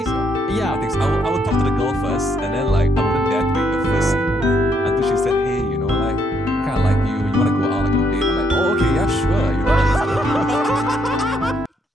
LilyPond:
<<
  \new Staff \with { instrumentName = "Flugelhorn" } { \time 5/8 \key a \minor \tempo 4 = 103 g'4 a'8 g'8 a'8 | g'4 f'8 d'8. r16 | a'4 b'8 b'4 | e'4 f'8 g'8. r16 |
r2 r8 | r2 r8 | r4. b'8 g'8 | a'2 e'8 | }
  \new Staff \with { instrumentName = "Vibraphone" } { \time 5/8 \key a \minor e'2~ e'8 | d'2~ d'8 | c'4 e'4. | g'2 r8 |
e'4 c'4. | d'4. e'8 f'8 | e'2~ e'8 | d'4. c'4 | }
  \new Staff \with { instrumentName = "Harp" } { \time 5/8 \key a \minor c'8 a'8 c'8 a'4 | b8 g'8 b8 g'4 | c'8 a'8 c'8 a'4 | b8 g'8 b8 g'4 |
c'8 a'8 c'8 a'4 | b8 g'8 b8 g'4 | c'8 a'8 c'8 a'4 | c'8 a'8 c'8 a'4 | }
  \new Staff \with { instrumentName = "Woodwind section" } { \time 5/8 \key a \minor r2 r8 | r2 r8 | r2 r8 | r2 r8 |
<a c' b'>2~ <a c' b'>8 | <g d' b'>2~ <g d' b'>8 | <c a b'>2~ <c a b'>8~ | <c a b'>2~ <c a b'>8 | }
  \new Staff \with { instrumentName = "Upright bass" } { \clef bass \time 5/8 \key a \minor a,,8 r16 g,,8. g,,8 r16 a,,16 | g,,8 r16 g,,4~ g,,16 g,,8 | a,,8 r16 g,,8. g,,8 r16 a,,16 | g,,8 r16 g,,4~ g,,16 d,8 |
a,,8 r16 g,,8. g,,8 r16 a,,16 | g,,8 r16 g,,4~ g,,16 e,8 | a,,8 r16 g,,8. g,,8 r16 a,,16 | a,,8 r16 a,,4~ a,,16 g,,8 | }
>>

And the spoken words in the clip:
think so. Yeah. I think so. I, will- would talk to the girl first, and then like I wouldn't dare to make the first move until she said, "Hey, you know, like I kind of like you. You want to go out like on a date?" I'm like, "Oh, okay, yeah, sure. You know what? Let's go."